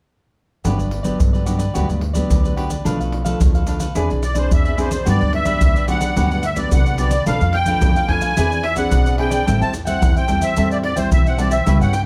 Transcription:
0.64 G1 G2 F#3 B3 D4 F#4 G4 B4 D5, pandeiro, maracas, surdo
0.78 G4 B4 D5, pandeiro, maracas, surdo
0.91 pandeiro
1.03 F#3 B3 D4 G4 B4 D5, pandeiro, maracas, surdo
1.19 G2 D3, muted cavaquinho stroke, pandeiro, maracas, surdo
1.33 G4 B4 D5, pandeiro, maracas
1.45 F#3 B3 D4 F#4 G4 B4 D5, pandeiro, maracas
1.58 G4 B4 D5, pandeiro, maracas, surdo
1.74 D2 G2 F#3 B3 D4 F#4 G4 B4 D5, pandeiro, maracas, surdo
1.89 D2 G4 B4 D5, pandeiro, maracas
2.01 muted cavaquinho stroke, pandeiro
2.13 F#3 B3 D4 G4 B4 D5, pandeiro, maracas, surdo
2.30 D2 D3, pandeiro, maracas, surdo
2.43 G4 B4 D5, pandeiro, maracas
2.56 F#3 B3 D4 F#4 G4 B4 D5, pandeiro
2.70 G4 B4 D5, pandeiro, maracas
2.85 B1 B2 F3 A3 D4 A4 B4 F5, pandeiro, maracas, surdo
3.00 A4 B4 F5, pandeiro, maracas, surdo
3.12 pandeiro
3.24 F3 A3 D4 A4 B4 F5, pandeiro, maracas, surdo
3.40 D2 B2, pandeiro, maracas, surdo
3.55 A4 B4 F5, pandeiro, maracas
3.67 F3 A3 D4 A4 B4 F5, pandeiro, maracas
3.80 A4 B4 F5, pandeiro, maracas, surdo
3.95 E2 E3 C4 D4 E4 G#4 B4 D5, pandeiro, maracas, surdo
4.10 B1 G#4 B4 D5, pandeiro, maracas
4.23 D5, muted cavaquinho stroke, pandeiro, maracas
4.34 C4 D4 G#4 B4 D5, pandeiro, maracas, surdo
4.38 C5
4.51 E2 B2 E5, pandeiro, maracas, surdo
4.65 G#4 B4 D5, pandeiro, maracas
4.77 C4 D4 E4 G#4 B4 C5 D5, pandeiro, maracas, surdo
4.90 G#4 B4 D5, pandeiro, maracas
5.05 G2 F#3 B3 D4 F#4 G4 B4 D5, pandeiro, maracas, surdo
5.20 D2 G4 B4 D5, pandeiro, maracas, surdo
5.32 E5, muted cavaquinho stroke, pandeiro
5.45 F#3 B3 D4 G4 B4 D5, pandeiro, maracas, surdo
5.61 D2 D3, pandeiro, maracas, surdo
5.75 G4 B4 D5, pandeiro, maracas
5.87 D2 F#3 B3 D4 F#4 G4 B4 D5 F#5, pandeiro, maracas
6.00 G4 B4 D5, pandeiro, maracas, surdo
6.16 D2 G2 F#3 B3 D4 F#4 G4 B4 D5, pandeiro, maracas, surdo
6.31 G4 B4 D5, pandeiro, maracas
6.43 E5, muted cavaquinho stroke, pandeiro, maracas
6.56 F#3 B3 D4 G4 B4 D5, pandeiro, maracas, surdo
6.72 C2 D3 F#5, pandeiro, maracas, surdo
6.86 G4 B4 D5, pandeiro, maracas
6.98 F#3 B3 D4 F#4 G4 B4 D5, pandeiro, maracas
7.11 G4 B4 D5, pandeiro, maracas
7.26 B1 B2 F3 A3 D4 A4 B4 F5, pandeiro, maracas, surdo
7.41 F2 A4 B4 F5, pandeiro, maracas, surdo
7.53 G5, muted cavaquinho stroke, pandeiro
7.66 F3 A3 D4 A4 B4 F5, pandeiro, maracas, surdo
7.81 F2 B2, pandeiro, maracas, surdo
7.96 A4 B4 F5, pandeiro, maracas
8.08 F2 F3 A3 D4 A4 B4 F5 G#5, pandeiro
8.21 A4 B4 F5, pandeiro, maracas, surdo
8.37 E2 E3 C4 D4 E4 G#4 B4 D5, pandeiro, maracas, surdo
8.52 G#4 B4 D5, pandeiro, maracas
8.63 E5, muted cavaquinho stroke, pandeiro
8.76 C4 D4 G#4 B4 D5 F#5, pandeiro, maracas, surdo
8.91 B1 B2, pandeiro, maracas, surdo
9.06 G#4 B4 D5, pandeiro, maracas
9.18 C4 D4 E4 G#4 B4 D5 G5, pandeiro, surdo
9.31 G#4 B4 D5, pandeiro, maracas
9.46 A1 A2 G3 C4 E4 A4 C5 E5 G5, pandeiro, maracas, surdo
9.61 E2 C5 E5 G5 A5, pandeiro, maracas, surdo
9.73 muted cavaquinho stroke, pandeiro, maracas
9.85 G3 C4 E4 C5 E5 F#5 G5, pandeiro, maracas, surdo
10.02 E2 E3, pandeiro, maracas, surdo
10.16 C5 E5 G5, pandeiro, maracas
10.28 E2 G3 C4 E4 A4 C5 E5 G5, pandeiro, maracas
10.41 C5 E5 G5, pandeiro, maracas, surdo
10.56 E2 A2 G3 C4 E4 A4 C5 E5 G5, pandeiro, maracas, surdo
10.71 C5 D5 E5 G5, pandeiro, maracas
10.83 D5, muted cavaquinho stroke, pandeiro
10.96 G3 C4 E4 C5 E5 G5, pandeiro, maracas, surdo
11.12 B1 E3 E5, pandeiro, maracas, surdo
11.27 C5 E5 F#5 G5, pandeiro, maracas
11.38 G3 C4 E4 A4 C5 D5 E5 G5, pandeiro, maracas
11.51 C5 E5 G5, pandeiro, maracas
11.66 C#2 C#3 G3 B3 E4 B4 C#5 G5, pandeiro, maracas, surdo
11.81 G2 B4 C#5 F#5 G5, pandeiro, maracas, surdo
11.92 G5, muted cavaquinho stroke, pandeiro, maracas

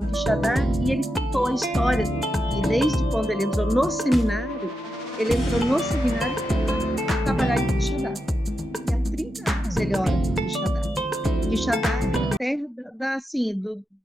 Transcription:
Already playing: E4 D5 B5
0.13 D5, high conga, shaker
0.26 C2 D4 B4, cross-stick, low conga, shaker
0.43 B3 G4, cross-stick, high conga, shaker
0.53 F1 D3 A3 C4 F4 A5, kick, low conga, shaker
0.58 F4
0.73 shaker
0.86 high conga, shaker
1.03 shaker
1.15 A4, kick, shaker
1.33 G4, high conga, shaker
1.45 low conga, shaker
1.62 F4, cross-stick, shaker
1.74 D2 D3 F3 C4 E5 C6, kick, shaker
1.92 high conga, shaker
2.05 shaker
2.22 A4, shaker
2.34 kick, cross-stick, high conga, low conga, shaker
2.51 C2, high conga, shaker
2.61 C2 D3 C4 D4 E4 D5 B5, cross-stick, low conga, shaker
2.67 E4
2.81 C5, cross-stick, high conga, shaker
2.93 kick, riser, low conga, shaker
3.11 shaker
3.23 high conga, shaker
3.40 shaker
3.53 kick, shaker
3.70 high conga, shaker
3.83 low conga, shaker
4.00 cross-stick, shaker
4.12 kick, snare
5.29 F1 D3 F3 G3 C4, kick, crash, downlifter, low conga, shaker
5.34 A3 F4
5.49 shaker
5.61 A4, high conga, shaker
5.78 D5, shaker
5.91 kick, shaker
6.08 high conga, shaker
6.21 C5, low conga, shaker
6.37 cross-stick, shaker
6.49 D2 D3 F3 A3 C4 E4, kick, shaker
6.67 C5, high conga, shaker
6.80 shaker
6.97 A4, shaker
7.09 kick, cross-stick, clap, high conga, shaker
7.26 C2, mid tom, shaker
7.37 C2 D3 G3 B3 C4 G4, cross-stick, mid tom, low conga, shaker
7.42 E4
7.56 G4, cross-stick, high conga, shaker
7.69 kick, low conga, shaker
7.86 shaker
7.98 high conga, shaker
8.16 shaker
8.28 kick, shaker
8.46 high conga, shaker
8.58 low conga, shaker
8.75 cross-stick, shaker
8.87 kick, shaker
9.05 high conga, shaker
9.18 shaker
9.35 shaker
9.47 kick, cross-stick, clap, high conga, shaker
9.64 mid tom, shaker
9.76 C2, cross-stick, mid tom, low conga, shaker
9.94 cross-stick, high conga, shaker
10.04 F1 D3 F3 A3 C4, kick, low conga, shaker
10.09 F4
10.24 shaker
10.36 A4, high conga, shaker
10.53 D5, shaker
10.66 kick, shaker
10.83 high conga, shaker
10.96 C5, low conga, shaker
11.12 cross-stick, shaker
11.24 D2 D3 F3 A3 C4 E4, kick, shaker
11.42 high conga, shaker
11.55 shaker
11.73 A4, shaker
11.84 kick, cross-stick, clap, high conga, shaker
12.01 C2, mid tom, shaker
12.12 C2 D3 G3 B3 C4, cross-stick, mid tom, low conga, shaker
12.16 D4 B4
12.23 E4
12.31 G4, cross-stick, high conga, shaker

